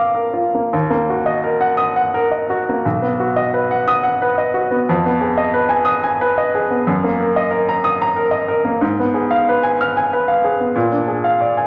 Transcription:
upright piano
Already playing: A#2 F3 A#3 F4 A#4 D5 F5 D6
0.15 A#4
0.34 F4
0.55 A#3
0.73 D#2
0.90 A#3
1.10 F#4
1.26 D#5
1.44 A#4
1.61 F#5
1.77 D#6
1.96 F#5
2.14 A#4
2.32 D#5
2.50 F#4
2.69 A#3
2.85 B1
3.02 B3
3.20 F#4
3.36 D#5
3.54 B4
3.71 F#5
3.88 D#6
4.03 F#5
4.22 B4
4.38 D#5
4.54 F#4
4.71 B3
4.89 F2
5.05 B3
5.21 G#4
5.38 D#5
5.54 B4
5.69 G#5
5.85 D#6
6.03 G#5
6.21 B4
6.38 D#5
6.55 G#4
6.70 B3
6.87 F#2
7.04 A#3
7.20 A#4
7.36 D#5
7.51 A#4
7.69 A#5
7.84 D#6
8.02 A#5
8.16 A#4
8.31 D#5
8.48 A#4
8.65 A#3
8.81 G#2
9.00 B3
9.14 G#4
9.31 F5
9.49 B4
9.63 G#5
9.81 F6
9.97 G#5
10.13 B4
10.28 F5
10.44 G#4
10.60 B3
10.76 A#2
10.92 D4
11.08 G#4
11.24 F5
11.41 D5
11.57 G#5

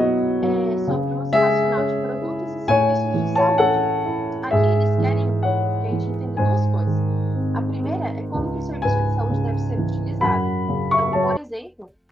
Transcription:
grand piano
Already playing: B2 F#3 B3 D#4 E4 B4 C#5 D#5
0.00 F#4
0.42 F#3
0.87 C#3
1.32 G#3 G#4 E5
1.77 C#4
2.22 E4
2.68 A2 C#5 G#5
3.14 E3
3.35 C#5 A5
3.58 C#4 A4 F#5
4.06 E4
4.51 G#2 G#4 E5
4.98 E3
5.43 E4 C#5 F#5
5.91 E3
6.37 G#2 C5 G#5
6.87 D#3
7.35 C4
7.84 D#4
8.34 C#2
8.82 G#2 B4 G#5
9.30 C#3
9.77 E3
10.21 F#2 F#5 B5
10.69 C#3
10.91 E5 C#6
11.13 F#3 C#5 A5

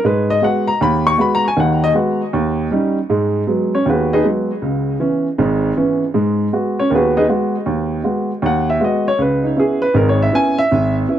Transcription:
upright piano
0.04 G#2 G#3 B4
0.30 D#5
0.42 G#3 B3 F#4 F#5
0.68 A#5
0.81 D#2 B5
1.07 C#6
1.18 G#3 B3 F#4 B5
1.35 A#5
1.48 G#5
1.57 D#2 D#3 F#5
1.84 D#5
1.94 G#3 B3 F#4
2.33 D#2
2.71 G3 C#4 D#4
3.10 G#2 G#3
3.47 F#3 G#3 B3
3.74 C#4 C#5
3.86 D#2 G#4 B4
3.90 B3 F#4
4.13 D#4 G#4 B4 D#5
4.23 F#3 G#3 B3
4.62 C#2 C#3
5.00 E3 B3 C#4
5.38 G#1 G#2
5.77 E3 B3 C#4
6.14 G#2 G#3
6.53 G#3 B3 F#4
6.80 C#4 C#5
6.90 D#2 A#4
6.95 B3 F#4 G#4 B4
7.17 D#4 G#4 B4 D#5
7.29 G#3 B3 F#4
7.66 D#2
8.04 G#3 B3 F#4
8.42 D#2 F#5
8.70 E5
8.80 G#3 B3 F#4
8.84 D#5
9.08 C#5
9.18 C#2 B4
9.44 D#4
9.56 B3 C#4 E4 G#4
9.82 B4
9.94 G#1 G#2 A#4
10.09 C#5
10.22 E5
10.32 B3 C#4 E4 G#5
10.59 E5
10.71 G#1
11.08 B3 C#4 E4

